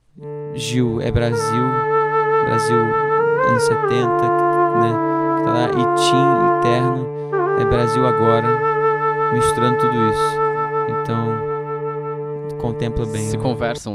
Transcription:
0.12 D3
1.32 A#4
1.39 A4
3.19 A#4
3.40 C5
3.58 A#4
3.71 A4
3.85 G4
4.03 F4
4.91 E4
5.66 G4
5.76 F4
7.32 G4
7.39 F4
7.47 G4
7.77 A4

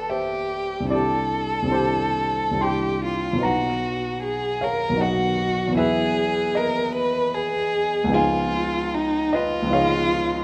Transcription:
Already playing: G1 B3 D4 F#4 A4 B4 D5 G5
0.09 G4 C5 E5
0.80 C2 C4
0.85 D4 E4
0.91 G4 A4 D5
1.62 C2 C4
1.67 D4 E4
1.72 G4 C5
2.51 C2 C4
2.56 D4 E4
2.60 G4 G5 C6
3.05 F4
3.33 B1 F#3
3.37 B3 D#4
3.42 F#4 B4 F#5 A#5
4.23 G#4
4.61 A#4 C#5 F5
4.89 B1 F#3
4.95 B3 D#4
4.99 F#4 B4 D#5 F#5
5.67 E2 F#3
5.72 B3 E4
5.77 G#4 B4 E5
6.55 A#4 B4 D#5
6.96 B4
7.35 G#4
8.04 C#2 F3
8.08 B3 D#4
8.13 F4 G#4 F5 G#5
8.95 D#4
9.33 F4 B4 D#5
9.62 C#2 F3
9.67 B3 D#4
9.72 G#4 C#5 F5

